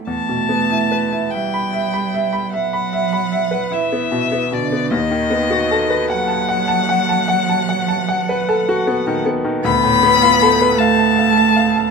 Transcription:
0.00 0.10 C4 soft
0.06 4.87 E2 soft
0.06 1.37 A3 medium
0.06 1.32 A5 medium
0.29 0.63 B2 soft
0.49 0.83 B3 soft
0.71 1.04 E4 soft
0.92 1.25 B4 soft
1.12 1.45 E4 soft
1.30 1.66 E5 soft
1.30 2.52 G5 medium
1.35 2.56 G3 soft
1.54 1.86 B5 soft
1.73 2.05 E5 soft
1.93 2.25 B5 soft
2.14 2.45 E5 soft
2.33 2.65 B5 soft
2.53 3.73 F#3 medium
2.53 2.85 E5 soft
2.53 3.74 F#5 medium
2.73 3.04 B5 soft
2.93 3.24 E5 soft
3.13 3.44 B5 soft
3.32 3.64 E5 soft
3.51 3.84 B4 soft
3.72 4.54 E3 medium
3.72 4.04 E4 soft
3.72 4.55 E5 medium
3.92 4.24 B3 soft
4.12 4.44 B2 soft
4.32 4.64 B3 soft
4.52 4.83 B2 soft
4.52 4.92 D3 medium
4.52 4.92 D5 medium
4.72 4.92 B3 soft
4.90 9.61 D#2 medium
4.90 6.12 D#3 medium
4.90 6.08 D#5 medium
5.11 5.43 D#3 soft
5.30 5.62 B3 soft
5.50 5.82 F#4 soft
5.71 6.03 A4 medium
5.90 6.22 B4 medium
6.10 9.26 F#3 medium
6.10 6.42 F#5 medium
6.10 9.22 F#5 medium
6.28 6.61 A5 medium
6.49 6.81 F#5 medium
6.68 7.01 A5 medium
6.89 7.21 F#5 medium
7.09 7.40 A5 medium
7.28 7.60 F#5 medium
7.49 7.80 A5 medium
7.69 8.00 F#5 medium
7.88 8.20 A5 medium
8.09 8.40 F#5 medium
8.29 8.60 B4 medium
8.49 8.80 A4 medium
8.69 9.00 F#4 medium
8.87 9.19 B3 medium
9.07 9.38 D#3 medium
9.26 9.57 B3 medium
9.44 9.64 D#3 medium
9.64 11.90 D2 medium
9.64 10.79 B3 medium
9.64 10.80 B5 loud
9.84 10.15 A2 medium
10.03 10.34 B3 medium
10.22 10.52 F4 soft
10.42 10.72 A4 medium
10.62 10.91 B4 medium
10.77 11.90 A3 medium
10.77 11.10 F5 medium
10.77 11.90 A5 loud
10.99 11.28 A5 medium
11.19 11.48 F5 medium
11.38 11.68 A5 medium
11.56 11.87 F5 medium
11.76 11.90 A5 medium

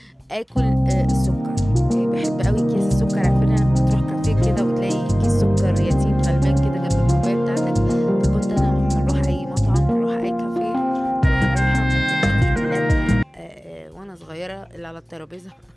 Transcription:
0.56 1.32 C2 medium
0.56 5.86 C3 medium
0.56 5.86 D#3 medium
0.56 5.86 G3 medium
0.56 3.21 A#3 medium
0.56 0.67 C4 medium
0.56 5.86 D#4 medium
0.56 shaker soft
0.91 shaker medium
1.08 1.73 C4 medium
1.08 shaker soft
1.24 shaker soft
1.56 1.75 G1 medium
1.56 shaker medium
1.75 1.85 C2 medium
1.75 1.83 F4 medium
1.75 shaker soft
1.90 2.08 A#3 medium
1.90 shaker soft
2.23 2.41 D#4 medium
2.23 shaker medium
2.42 2.52 A#1 medium
2.42 shaker soft
2.57 2.74 A#3 medium
2.57 shaker soft
2.75 2.83 G3 medium
2.91 3.03 C2 medium
2.91 shaker medium
3.10 shaker soft
3.23 3.99 C2 medium
3.23 3.34 C4 medium
3.23 9.86 C5 medium
3.23 shaker soft
3.57 shaker medium
3.75 4.40 C4 medium
3.75 shaker soft
3.90 shaker soft
4.24 4.42 G1 medium
4.24 shaker medium
4.41 4.52 C2 medium
4.41 4.50 F4 medium
4.41 shaker soft
4.57 4.74 A#3 medium
4.57 shaker soft
4.90 5.07 D#4 medium
4.90 shaker medium
5.08 5.82 G1 medium
5.08 shaker soft
5.23 5.41 A#3 medium
5.23 shaker soft
5.41 5.50 G3 medium
5.57 shaker medium
5.76 shaker soft
5.89 6.65 C#2 medium
5.89 9.86 C#3 medium
5.89 9.86 F3 medium
5.89 6.00 C4 medium
5.89 9.86 F4 medium
5.89 shaker soft
6.24 shaker medium
6.42 7.07 C#4 medium
6.42 shaker soft
6.57 shaker soft
6.90 7.08 G#1 medium
6.90 shaker medium
7.08 7.18 C#2 medium
7.08 7.17 F4 medium
7.08 shaker soft
7.23 7.41 A#3 medium
7.23 shaker soft
7.56 7.74 D#4 medium
7.56 shaker medium
7.75 7.85 G#1 medium
7.75 shaker soft
7.89 8.07 A#3 medium
7.89 shaker soft
8.08 8.17 G3 medium
8.23 8.36 C#2 medium
8.23 shaker medium
8.42 shaker soft
8.56 9.32 C#2 medium
8.56 8.67 C4 medium
8.56 shaker soft
8.90 shaker medium
9.08 9.73 C#4 medium
9.08 shaker soft
9.23 shaker soft
9.57 9.76 G#1 medium
9.57 shaker medium
9.74 9.85 C#2 medium
9.74 9.83 F4 medium
9.74 shaker soft
9.89 10.07 A#3 medium
10.23 10.41 F4 medium
10.56 10.73 F4 medium
10.74 10.89 C4 medium
11.23 11.98 C2 medium
11.23 13.23 C3 medium
11.23 13.23 D#3 medium
11.23 13.23 G3 medium
11.23 13.23 A#3 medium
11.23 11.34 C4 medium
11.23 13.23 D#4 medium
11.23 11.54 A#4 loud
11.23 kick loud
11.23 shaker soft
11.42 open hi-hat soft
11.42 low conga medium
11.56 12.57 C5 loud
11.56 shaker medium
11.75 12.40 C4 medium
11.75 open hi-hat medium
11.75 shaker soft
11.90 shaker soft
12.09 open hi-hat soft
12.23 12.42 G1 medium
12.23 snare medium
12.23 low conga medium
12.23 shaker medium
12.42 12.51 C2 medium
12.42 12.50 F4 medium
12.42 kick loud
12.42 open hi-hat medium
12.42 shaker soft
12.56 12.74 A#3 medium
12.56 12.66 A#4 medium
12.56 shaker soft
12.65 12.73 C5 medium
12.71 13.23 A#4 medium
12.75 open hi-hat soft
12.89 13.07 D#4 medium
12.89 kick medium
12.89 shaker medium
13.09 13.18 A#1 medium
13.09 open hi-hat medium
13.09 low conga medium
13.09 shaker soft

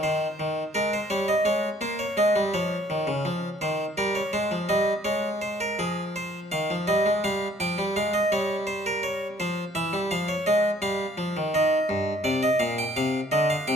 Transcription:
0.03 0.25 D#3 medium
0.03 0.73 C5 medium
0.40 0.62 D#3 medium
0.75 0.97 G#3 medium
0.75 0.92 A#4 medium
0.93 1.10 C5 medium
1.10 1.32 G3 medium
1.10 1.28 C#5 medium
1.28 1.45 D#5 medium
1.45 1.68 G#3 medium
1.45 1.68 C#5 medium
1.81 2.03 A#3 medium
1.81 1.99 C5 medium
1.99 2.17 C#5 medium
2.17 2.35 G#3 medium
2.17 2.40 D#5 medium
2.36 2.53 G3 medium
2.54 2.76 F3 medium
2.54 3.58 C#5 medium
2.90 3.07 D#3 medium
3.07 3.25 C#3 medium
3.25 3.47 F3 medium
3.61 3.84 D#3 medium
3.61 3.84 C5 medium
3.97 4.20 G3 medium
3.97 4.15 A#4 medium
4.15 4.33 C#5 medium
4.33 4.51 G#3 medium
4.33 4.56 C5 medium
4.51 4.69 F3 medium
4.69 4.92 G3 medium
4.69 4.92 D#5 medium
5.04 5.76 G#3 medium
5.04 5.27 C#5 medium
5.42 5.60 C5 medium
5.60 5.78 A#4 medium
5.79 6.49 F3 medium
5.79 6.02 G#4 medium
6.16 6.38 C5 medium
6.52 6.69 D#3 medium
6.52 6.74 F5 loud
6.70 6.87 F3 medium
6.87 7.05 G3 medium
6.87 7.10 D#5 medium
7.06 7.23 G#3 medium
7.24 7.46 G3 medium
7.24 7.46 F5 medium
7.60 7.77 F3 medium
7.60 7.82 G5 medium
7.78 7.96 G3 medium
7.96 8.19 G#3 medium
7.96 8.14 F5 medium
8.14 8.31 D#5 loud
8.32 9.37 G3 medium
8.32 8.55 C#5 medium
8.67 8.85 C5 medium
8.86 9.04 A#4 medium
9.03 9.26 C#5 medium
9.40 9.63 F3 medium
9.40 9.62 C5 loud
9.75 9.93 E3 medium
9.75 9.98 E5 medium
9.93 10.11 G3 medium
10.11 10.34 F3 medium
10.11 10.29 F5 loud
10.28 10.46 C#5 medium
10.46 10.69 G#3 medium
10.46 10.69 D#5 medium
10.82 11.04 G3 medium
10.82 11.51 F5 medium
11.18 11.35 F3 medium
11.37 11.53 D#3 medium
11.54 11.76 D#3 medium
11.54 12.23 D#5 medium
11.89 12.12 G2 medium
12.24 12.47 C3 loud
12.24 12.42 D5 medium
12.43 12.60 D#5 medium
12.59 12.82 A#2 medium
12.59 12.78 F5 medium
12.78 12.96 G5 medium
12.96 13.19 C3 loud
12.96 13.19 F5 medium
13.32 13.54 D3 loud
13.32 13.49 D#5 medium
13.50 13.68 F5 medium
13.68 13.75 C3 loud
13.68 13.75 G5 medium

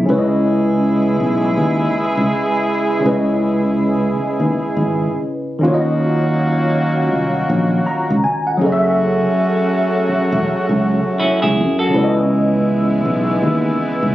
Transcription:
0.03 2.98 C#3 medium
0.03 2.99 C#4 medium
0.07 1.15 C#2 loud
0.07 5.22 G#3 medium
0.07 3.00 E4 medium
0.07 5.22 E4 medium
0.07 5.22 G#4 medium
0.07 3.01 B4 medium
0.12 0.18 C#5 medium
0.18 3.05 D#5 medium
1.20 1.50 B1 medium
1.57 1.87 D#2 medium
2.17 2.28 C#2 medium
3.00 5.57 C#3 medium
3.00 5.58 C#4 medium
3.04 4.12 C#2 loud
3.04 5.59 E4 medium
3.04 5.60 B4 medium
3.09 5.62 D#5 medium
4.17 muted fretless electric bass stroke medium
4.40 4.50 D#2 medium
4.54 muted fretless electric bass stroke soft
4.77 5.06 G#1 medium
5.59 8.53 D#3 medium
5.59 8.54 C#4 medium
5.63 7.13 D#2 loud
5.63 8.19 F#3 medium
5.63 8.19 A#3 medium
5.63 8.19 C#4 medium
5.63 8.55 F4 medium
5.63 8.19 F#4 medium
5.63 8.57 F#4 medium
5.68 5.74 C#5 medium
5.74 8.61 D#5 medium
7.13 7.42 C2 medium
7.50 7.79 A#1 medium
7.86 8.21 A#5 medium
8.10 8.21 C#2 medium
8.24 8.45 G#5 medium
8.47 8.81 F#5 medium
8.57 11.51 F#3 medium
8.57 11.52 F#3 medium
8.57 11.52 A3 medium
8.57 11.52 C#4 medium
8.57 11.52 F#4 medium
8.61 9.21 F#1 medium
8.61 11.53 G#4 medium
8.61 11.54 A4 medium
8.66 8.71 D#5 medium
8.72 11.58 E5 medium
10.09 muted fretless electric bass stroke soft
10.32 10.43 E1 loud
10.46 muted fretless electric bass stroke soft
10.69 10.99 C#2 medium
11.20 11.42 C#4 medium
11.20 11.41 E4 medium
11.20 muted fretless electric bass stroke soft
11.42 11.59 C#2 loud
11.42 11.78 E4 medium
11.42 11.77 G#4 medium
11.57 11.87 F#2 loud
11.79 12.15 F#4 medium
11.79 12.14 A4 medium
11.88 14.15 C#3 medium
11.88 14.15 C#4 medium
11.93 13.01 C#2 loud
11.93 14.15 E3 medium
11.93 14.15 G#3 medium
11.93 14.15 B3 medium
11.93 14.15 E4 medium
11.93 14.15 B4 medium
11.97 12.03 D5 medium
12.04 14.15 D#5 medium
13.05 13.35 B1 medium
13.43 13.72 D#2 medium
14.03 14.13 C#2 medium

